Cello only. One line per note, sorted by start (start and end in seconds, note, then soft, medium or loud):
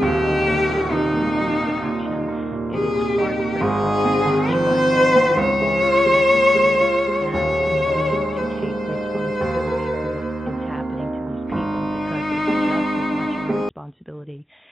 0.02 0.93 G4 loud
0.91 2.29 D#4 medium
2.74 3.20 G#4 loud
3.18 3.62 G4 medium
3.60 4.51 G#4 loud
4.50 5.40 C5 loud
5.38 7.33 C#5 loud
7.33 8.38 C#5 loud
8.37 10.99 C5 medium
11.50 13.50 D#4 medium
13.49 13.69 G#4 loud